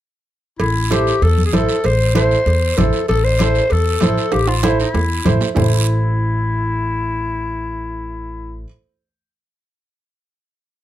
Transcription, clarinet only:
0.59 0.93 E4 medium
0.92 1.24 G4 medium
1.23 1.45 A4 loud
1.46 1.55 G#4 medium
1.53 1.87 A4 loud
1.85 2.15 C5 loud
2.16 2.79 C5 loud
2.77 3.08 A4 medium
3.08 3.25 A4 loud
3.24 3.73 C5 loud
3.72 4.34 A4 loud
4.32 4.50 G4 loud
4.48 4.65 F4 medium
4.63 4.79 E4 medium
4.80 5.37 E4 medium
5.56 8.63 E4 medium

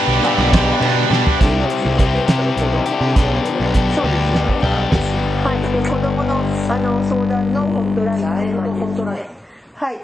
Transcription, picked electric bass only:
0.08 0.19 B1 medium
0.38 0.71 B1 medium
0.81 1.03 B2 loud
1.11 1.22 B2 medium
1.41 1.63 C2 medium
1.85 2.18 C2 medium
2.28 2.50 C3 medium
2.57 2.79 B1 medium
3.01 3.12 C3 medium
3.16 3.38 B1 medium
3.60 3.93 B1 medium
4.04 4.48 D2 medium
4.63 4.85 B1 medium
4.92 9.08 G1 medium

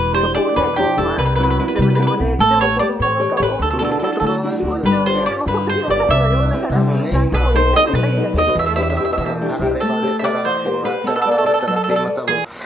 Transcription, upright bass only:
0.00 0.35 E1 medium
0.57 0.83 E2 medium
0.97 1.11 E1 medium
1.18 1.58 C2 medium
1.79 2.05 C3 medium
2.20 2.33 B1 medium
2.39 2.78 A1 medium
3.00 3.26 A2 medium
3.40 3.53 A1 medium
3.59 4.00 D2 medium
4.21 4.48 D3 medium
4.63 4.76 D2 medium
4.83 5.25 G1 medium
5.46 5.74 G2 medium
5.88 6.02 G1 medium
6.09 6.49 C2 medium
6.70 6.97 C3 medium
7.11 7.25 C2 medium
7.32 7.72 B1 medium
7.93 8.20 B2 medium
8.33 8.47 D#2 medium
8.55 8.96 E2 loud
9.18 9.45 E3 medium
9.60 9.74 B1 medium

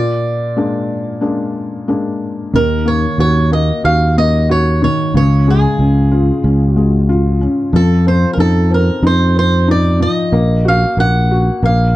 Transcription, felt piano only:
0.00 2.50 A#2 medium
0.56 1.20 G#3 soft
0.56 1.20 A#3 soft
0.56 1.20 D4 soft
1.21 1.86 G#3 soft
1.21 1.86 A#3 soft
1.21 1.86 D4 soft
1.88 2.52 G#3 soft
1.88 2.52 A#3 soft
1.88 2.52 D4 soft
2.54 4.80 D#3 medium
2.86 3.50 A#3 soft
3.19 3.83 F#4 soft
3.52 4.16 A#3 soft
3.84 4.48 F#4 soft
4.17 5.12 A#3 soft
4.49 5.12 F#4 soft
4.82 5.13 D#3 medium
5.15 7.69 C#3 medium
5.48 6.73 G#3 soft
5.79 6.42 C#4 soft
6.12 7.08 F4 soft
6.44 7.40 C#4 soft
6.76 7.70 G#3 soft
7.09 7.72 F4 soft
7.41 7.72 C#4 soft
7.73 9.98 F3 medium
8.07 8.69 C4 soft
8.39 9.01 D#4 soft
8.71 9.35 C4 soft
9.03 9.67 D#4 soft
9.36 10.30 C4 soft
9.68 10.31 D#4 medium
10.00 10.31 F3 soft
10.32 10.96 A#3 medium
10.65 11.30 F#4 soft
10.98 11.61 A#3 soft
11.31 11.62 F#4 soft
11.63 11.96 A#3 medium

